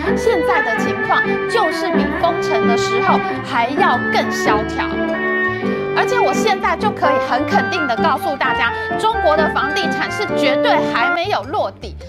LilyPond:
<<
  \new Staff \with { instrumentName = "Bandoneon" } { \time 4/4 \key g \major \tempo 4 = 130 r1 | r1 | r1 | r2. <c' c''>8 <d' d''>8 |
\key g \minor <g' g''>8 <f' f''>8 <g' g''>8 <g' g''>8 <bes' bes''>8 <a' a''>4 <g' g''>8 | <a' a''>8 <g' g''>4 <f' f''>8 <d' d''>4. <f' f''>8 | }
  \new Staff \with { instrumentName = "Cello" } { \time 4/4 \key g \major b'4 a'8 g'8 a'8 g'16. g'32 fis'8 e'8 | d'8 g'2~ g'8 c'4 | a'4 fis'8 e'4. fis'4 | g'2. r4 |
\key g \minor r1 | r1 | }
  \new Staff \with { instrumentName = "Nylon-string guitar" } { \time 4/4 \key g \major <d g b g'>8 r4 <d g b g'>8 r8 <d g b g'>8 r4 | <c g c' d' g'>8 r4 <c g c' d' g'>8 r8 <c g c' d' g'>8 r4 | <d a d' fis'>8 r4 <d a d' fis'>8 r8 <d a d' fis'>8 r4 | <d g b g'>8 r4 <d g b g'>8 r8 <d g b g'>8 r4 |
\key g \minor <d g bes d' g'>8 r8 <d g bes d' g'>8 r8 <d bes d' f'>8 r8 <d bes d' f'>8 r8 | <f g c' g'>8 r8 <f g c' g'>8 r8 <d a d' fis'>8 r8 <d a d' fis'>8 r8 | }
  \new Staff \with { instrumentName = "Double bass" } { \clef bass \time 4/4 \key g \major g,,4. d,8 r8 g,,4 bes,,8 | c,4. g,,8 r8 c,4 c,8 | d,4. a,,8 r8 d,4. | g,,4. d,8 r8 g,,4. |
\key g \minor g,,8 r8 d,8 r8 bes,,8 r8 f,,8 g,,8 | a,,8 r8 a,,8 r8 d,8 r8 a,,8 aes,,8 | }
>>